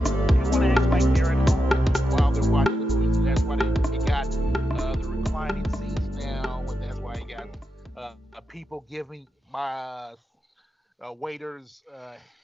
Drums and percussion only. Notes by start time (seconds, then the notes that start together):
0.06 cross-stick, cabasa, shaker
0.29 kick
0.45 shaker
0.53 cabasa, shaker
0.77 cross-stick
0.92 cross-stick
1.00 cabasa, shaker
1.15 kick, cabasa
1.24 shaker
1.47 kick, cross-stick, cabasa, shaker
1.71 cross-stick
1.87 kick
1.95 cross-stick, cabasa, shaker
2.11 shaker
2.18 kick
2.34 shaker
2.42 shaker
2.66 cross-stick
2.90 shaker
3.13 shaker
3.36 kick, shaker
3.60 cross-stick
3.76 kick
3.84 cross-stick, shaker
4.00 shaker
4.07 kick
4.24 shaker
4.31 shaker
4.55 cross-stick
4.71 cross-stick
4.79 cross-stick, shaker
4.94 kick
5.03 shaker
5.26 kick, cross-stick, shaker
5.49 cross-stick
5.65 kick
5.73 cross-stick, shaker
5.89 shaker
5.97 kick
6.13 shaker
6.21 shaker
6.44 cross-stick
6.68 shaker
6.91 shaker
7.15 kick, shaker
7.38 cross-stick
7.54 kick
7.62 cross-stick, shaker
7.78 shaker
7.85 kick
8.01 shaker
8.09 shaker
8.33 cross-stick
8.48 cross-stick
8.56 cross-stick, shaker
8.72 kick
8.80 shaker
9.03 kick, cross-stick, shaker
9.27 cross-stick
9.43 kick
9.50 cross-stick, shaker
9.66 shaker